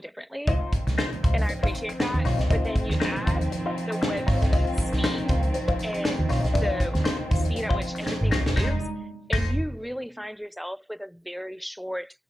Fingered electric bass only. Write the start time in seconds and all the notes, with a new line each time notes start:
0.48 C#2
0.87 C2
1.24 C#2
2.14 D#2
2.25 B1
2.39 C2
2.51 C#2
2.90 D#2
3.27 D#2
4.28 G#1
4.43 C2
4.53 C#2
4.93 C2
5.29 C#2
6.19 D#2
6.30 B1
6.44 C2
6.55 C#2
6.95 D#2
7.32 D#2
8.21 G#1
8.32 C2
8.46 E1
8.57 F1
9.33 F1